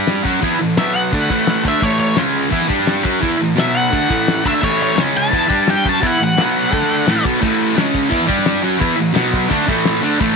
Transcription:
Already playing: G3 D4 G4
0.07 snare, crash
0.24 F#3 C#4 F#4, kick, crash
0.41 E3 B3 E4, kick, crash
0.59 A2 E3, crash
0.77 B2 F#3 B3 E5, snare, crash
0.95 F#5, crash
1.12 D3 A3 D4, kick, crash
1.30 A2 E3 A3, kick, crash
1.47 snare, crash
1.64 D3 A3 D4, kick, crash
1.68 E5
1.81 A2 E3 A3 C#5, kick, crash
1.99 C#5, crash
2.16 C#3 G#3 C#4, snare, crash
2.35 crash
2.50 E3 B3 E4, kick, crash
2.62 snare
2.68 G3 D4 G4, kick, crash
2.79 snare
2.87 snare, crash
3.03 F#3 C#4 F#4, kick, crash
3.21 E3 B3 E4, kick, crash
3.39 A2 E3, crash
3.56 B2 F#3 B3 E5, snare, crash
3.76 F#5, crash
3.91 D3 A3 D4, kick, crash
4.09 A2 E3 A3, kick, crash
4.28 snare, crash
4.44 D3 A3 D4 E5, kick, crash
4.61 A2 E3 A3 C#5, kick, crash
4.81 C#5, crash
4.96 C#3 G#3 C#4, snare, crash
5.15 A5, crash
5.30 E3 B3 E4, kick, crash
5.48 G3 D4 G4, kick, crash
5.67 G5, snare, crash
5.84 F#3 C#4 F#4, kick, crash
5.89 A5
6.01 E3 B3 E4, kick, crash
6.06 F#5
6.18 A2 E3, crash
6.24 F#5
6.37 B2 F#3 B3, snare, crash
6.56 crash
6.72 D3 A3 D4, kick, crash
6.82 snare
6.90 crash
7.06 A2 E3 A3, snare, crash
7.24 B2 F#3 B3, kick, crash
7.40 A2 E3 A3, kick, crash
7.61 crash
7.76 C#3 G#3 C#4, snare, crash
7.94 kick, crash
8.10 E3 B3 E4, kick, crash
8.26 G3 D4 G4, kick, crash
8.39 snare
8.46 snare, crash
8.63 F#3 C#4 F#4, crash
8.79 E3 B3 E4, kick, crash
8.97 A2 E3, crash
9.13 B2 F#3 B3, snare, crash
9.33 kick, crash
9.49 D3 A3 D4, kick, crash
9.67 A2 E3 A3, kick, crash
9.85 snare, crash
10.01 D3 A3 D4, crash
10.19 A2 E3 A3, kick, crash

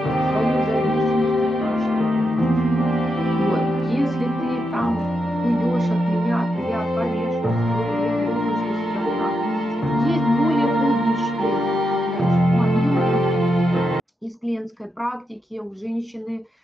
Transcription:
Already playing: G4
0.05 D#2 C4 D#4
0.44 D#4 G4
0.83 D#3 A#3
1.22 G4
1.61 A3 D#4 F4
1.99 D#3 D#4
2.38 E2 A#3 C4 G4
2.78 C4 D4
3.17 E3 A3 E4
3.56 D4 G4
3.96 G3 C4 G4
4.38 E3 E4
4.79 F2 F3 D4 A#4
5.24 D4
5.65 F3
6.12 F4
6.56 F2 C4 A4 C5
7.02 F4 A4
7.44 A#1 A#2 A#3 F4 A#4
7.85 D4 D5
8.25 A#3 D4 F4 A#4
8.62 A3 A4
9.02 G3 D4 F4 G4 A#4
9.42 A3 A4
9.80 D2 D3 A#3 F4 A#4
10.62 D4 F4 A#4
11.39 G3 D4 F4 G4 A#4
12.17 F1 F2 F3 F4 A4
12.55 A3 A4
12.92 G3 C4 F4 G4 A4
13.32 F3 F4
13.72 D#3 C4 D#4 F4 A4

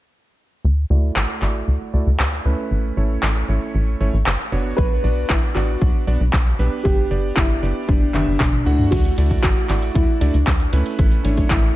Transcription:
0.65 D2
0.90 D2 A3 E4 F#4 D5
1.16 A1, clap
1.42 A1 A3 E4 F#4 D5, clap
1.68 D2
1.94 D2 A3 E4 F#4 D5
2.07 D2
2.20 D2, clap
2.45 D2 A3 C#4 E4 B4
2.71 A1
2.97 A1 A3 C#4 E4 C#5
3.23 A1, clap
3.49 A1 A3 C#4 E4 C#5
3.75 A1
4.00 A1 A3 C#4 E4 C#5
4.14 A1
4.26 G1, clap
4.52 G1 B3 D4 F#4 C#5
4.77 B1 B4, kick
5.04 B1 B3 D4 F#4 D5
5.29 A1 E4, kick, clap
5.55 A1 B3 D4 F#4 D5, clap
5.82 B1, kick
6.07 B1 B3 D4 F#4 D5
6.21 B1
6.33 B1, kick, clap
6.59 B1 B3 D4 G4 B4
6.83 G1 G4, kick
7.11 G1 B3 D4 G4 D5
7.36 G1 E4, kick, clap
7.63 G1 B3 D4 G4 D5
7.87 G1 D4, kick
8.13 G1 B3 D4 G4 E5, clap, high tom
8.27 G1
8.40 G1, kick, clap, mid tom
8.53 mid tom
8.65 D2 A3 D4 E4 F#4 F#5
8.79 mid tom
8.91 D2 F#4, kick, closed hi-hat, crash
9.05 closed hi-hat
9.18 D2 A3 E4 F#4 D5, closed hi-hat
9.31 kick, closed hi-hat
9.43 A1 F#4, kick, clap, closed hi-hat
9.69 A1 A3 E4 F#4 D5, clap, closed hi-hat
9.83 closed hi-hat
9.94 D2 E4, kick, closed hi-hat
10.20 D2 A3 D4 E4 F#4 D5, closed hi-hat
10.34 D2, closed hi-hat
10.47 D2, kick, clap, closed hi-hat
10.60 closed hi-hat
10.73 D2 A3 C#4 E4 B4, closed hi-hat
10.86 closed hi-hat
10.99 A1, kick, closed hi-hat
11.12 closed hi-hat
11.23 A1 A3 C#4 D4 E4 C#5, closed hi-hat
11.37 kick, closed hi-hat
11.49 A1 E4, kick, clap, closed hi-hat

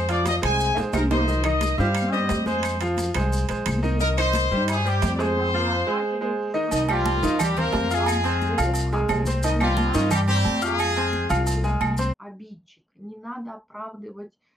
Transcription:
Already playing: F2
0.09 F3 F4 D5 F5, high conga, high timbale, maracas
0.26 D#5, high conga, high timbale, maracas
0.42 C2 G#3 G#4 C5 G#5, high conga, high timbale, claves, maracas
0.60 high conga, maracas
0.77 G#3 G#4 C5, high conga, high timbale, maracas
0.93 C2 A#4, high conga, low timbale, claves, maracas
1.11 D#3 D#4 C5 D#5, high conga, low timbale, maracas
1.27 D#3 D#4 D#5, high conga, maracas
1.44 D#3 D#4 D#5, high conga, high timbale, claves, maracas
1.61 high conga, high timbale, maracas
1.78 G2 G3 G4 C5 F5, high conga, maracas
1.95 high conga, high timbale, claves, maracas
2.12 G3 G4 C5 D#5, high conga, maracas
2.29 F2, high conga, high timbale, low timbale, maracas
2.46 G#3 G#4 C5, high conga, maracas
2.63 high conga, high timbale, claves, maracas
2.80 F3 F4 F5, high conga, high timbale, maracas
2.97 high conga, high timbale, maracas
3.14 C2 G#3 G#4 C5, high conga, high timbale, claves, maracas
3.33 high conga, maracas
3.49 A#1 G#3 G#4 C5, high conga, high timbale, maracas
3.66 C2, high conga, high timbale, claves, maracas
3.83 D#3 D#4 D#5, maracas
4.00 D#3 D#4 A#4 D#5, high conga, maracas
4.17 D#3 D#4 C5 D#5, high conga, high timbale, claves, maracas
4.33 high conga, high timbale, maracas
4.50 G2 G3 G4 C5, high conga, maracas
4.68 G#4, high conga, high timbale, claves, maracas
4.85 G3 G4 C5, high conga, maracas
5.02 F2, high conga, high timbale, low timbale, maracas
5.15 G#3 D5
5.19 G#4 C5, maracas
5.54 F3 F4 F5
5.87 G#3 G#4 C5
6.21 G#3 G#4 C5
6.54 D#3 D#4 D#5
6.71 C2 D#3 D#4 D#5, high conga, low agogo, maracas
6.89 F3 G3 F4 G4 G5, high conga, low agogo, claves, maracas
7.06 high conga, low agogo, maracas
7.23 D#2 D#3 D#4 D#5, high conga, maracas
7.39 G3 G4 G5, high conga, low conga, low agogo, claves, maracas
7.57 A#3 C4 A#4 C5 C6, high conga, low conga, low agogo, maracas
7.73 F2, high conga, low timbale, low agogo, maracas
7.91 G#3 F4 G#4 F5 F6, high conga, maracas
8.06 high conga, low agogo, claves, maracas
8.24 C4 C5 C6, high conga, low agogo, maracas
8.42 high conga, maracas
8.58 C2 F4 F5 F6, high conga, low agogo, claves, maracas
8.74 high conga, low agogo, maracas
8.92 G#3 G#4 G#5, high conga, maracas
9.09 C2, high conga, low timbale, low agogo, claves, maracas
9.25 C4 C5 C6, high conga, maracas
9.43 D#3 D#4 D#5, low agogo, maracas
9.60 F3 G3 F4 G4 G5, high conga, low agogo, claves, maracas
9.77 high conga, low agogo, maracas
9.94 G2 D#3 D#4 D#5, high conga, maracas
10.10 G3 G4 G5, high conga, low conga, low agogo, claves, maracas
10.27 G3 C4 G4 C5 C6, low agogo, maracas
10.45 F2, high conga, low agogo, maracas
10.61 G#3 F4 G#4 F5 F6, high conga, maracas
10.79 high conga, low agogo, claves, maracas
10.96 C4 C5 C6, high conga, low agogo, maracas
11.13 high conga, maracas
11.29 C2 F4 F5 F6, high conga, low agogo, claves, maracas
11.47 high conga, low agogo, maracas
11.64 G#3 G#4 G#5, high conga, maracas
11.81 C2, high conga, low agogo, claves, maracas
11.97 C4 C5 C6, maracas

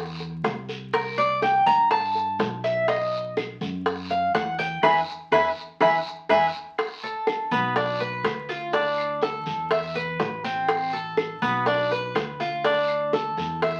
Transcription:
Already playing: E2
0.20 high bongo
0.44 C2, high bongo, low bongo, short guiro, claves
0.69 high bongo, short guiro
0.93 A#4, high bongo, long guiro
1.18 D5, claves
1.42 G5, high bongo, short guiro
1.66 G2 A#5, high bongo, short guiro
1.91 A5, high bongo, long guiro, claves
2.15 high bongo
2.39 B1, high bongo, low bongo, short guiro
2.64 E5, high bongo, short guiro
2.88 D#5, high bongo, long guiro, claves
3.37 high bongo, short guiro, claves
3.61 F#2, high bongo, short guiro
3.86 high bongo, long guiro
4.10 F5, high bongo
4.34 E2 F#5, high bongo, low bongo, short guiro, claves
4.59 G5, high bongo, short guiro
4.83 E2 B4 E5 G#5, high bongo, long guiro, claves
5.32 E2 B4 E5 G#5, high bongo, long guiro, claves
5.80 E2 B4 E5 G#5, high bongo, long guiro, claves
6.29 E2 B4 E5 G#5, high bongo, long guiro, claves
6.78 high bongo, long guiro, claves
7.03 A4
7.27 high bongo, short guiro, claves
7.51 B1 B3, high bongo, short guiro
7.76 D4, high bongo, long guiro
8.00 B4, high bongo
8.24 D2, high bongo, low bongo, short guiro, claves
8.49 F4, high bongo, short guiro
8.73 D4, high bongo, long guiro
8.98 claves
9.22 A4, high bongo, short guiro
9.46 E2, high bongo, short guiro
9.71 E5, high bongo, long guiro, claves
9.95 B4, high bongo
10.19 A1, high bongo, low bongo, short guiro
10.44 C4, high bongo, short guiro
10.69 high bongo, long guiro, claves
10.93 A4
11.17 high bongo, short guiro, claves
11.42 B1 B3, high bongo, short guiro
11.66 D4, high bongo, long guiro
11.91 B4, high bongo
12.15 D2, high bongo, low bongo, short guiro, claves
12.40 F4, high bongo, short guiro
12.64 D4, high bongo, long guiro
12.88 claves
13.13 A4, high bongo, short guiro
13.37 E2, high bongo, short guiro
13.62 E5, high bongo, long guiro, claves

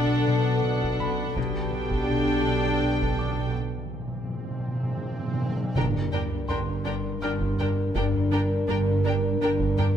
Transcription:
Already playing: B1 B2 D4 A4 F#5
0.27 B2
0.64 B2
0.82 taiko
1.00 B2 B5
1.36 B1 B2 D4 G4 A4 G5, taiko
1.60 B2
1.67 B2
1.74 B2
1.81 B2
1.90 B2, taiko
2.05 B2
2.11 B2
2.28 B2
2.36 B2
2.43 B2
2.50 B2
2.59 B2
2.66 B2
2.72 B2
2.80 B2
2.88 B2
2.94 B2
3.01 B2, taiko
3.10 B2
3.17 B2 D6
3.25 B2
3.32 B2
3.39 B2
3.48 B2
3.55 B2, swell
3.63 B2
3.70 B2
3.78 B2
3.85 B2
3.93 B2
3.99 B2
4.07 B2
4.15 B2
4.23 B2
4.30 B2
4.36 B2
4.45 B2
4.51 B2
4.60 B2
4.68 B2
4.75 B2
4.83 B2
4.91 B2
4.97 B2
5.05 B2
5.12 B2
5.19 B2
5.27 B2
5.34 B2
5.42 B2
5.49 B2
5.56 B2
5.64 B2
5.75 G1 G2 D4 A#4 G5, taiko, sub drop
5.94 taiko low-mid
6.12 G3 D4 A#4 G5
6.48 G1 G2 G3 D4 A#4 G5 C6, taiko low-mid
6.85 G2 D4 A#4 G5
7.21 G1 G2 G3 D4 A#4 G5 F6
7.40 taiko
7.58 G2 D4 A#4 G5, taiko low-mid
7.94 G1 G2 D4 A#4 G5, taiko
8.14 taiko low-mid
8.31 G3 D4 A#4 G5
8.67 G1 G2 G3 D4 A#4 G5, taiko low-mid
9.04 G2 D4 A#4 G5
9.41 G1 G2 G3 D4 A#4 G5
9.59 taiko
9.77 G2 D4 A#4 G5, taiko low-mid

